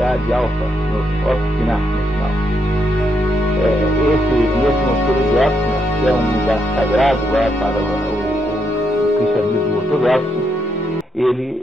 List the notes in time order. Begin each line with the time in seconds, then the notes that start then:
Already playing: G#1 D#3 G#3 F#4 B4
1.89 A#4
2.48 F#4
3.00 D#5
3.80 D#4
4.50 C#5
4.56 F#5
4.68 C#4
5.09 G#4
5.97 D#4
7.30 C#4
7.75 D#4
8.22 D#5
8.64 G#4
9.50 E2 E3 F#4
10.05 A#4
10.10 C#5
10.15 D#5
10.84 E4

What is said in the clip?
A de Alfa, no, Optina, no final. É, esse, nesse mosteiro de Optina, que é um lugar sagrado lá para o, o, o cristianismo ortodoxo, ele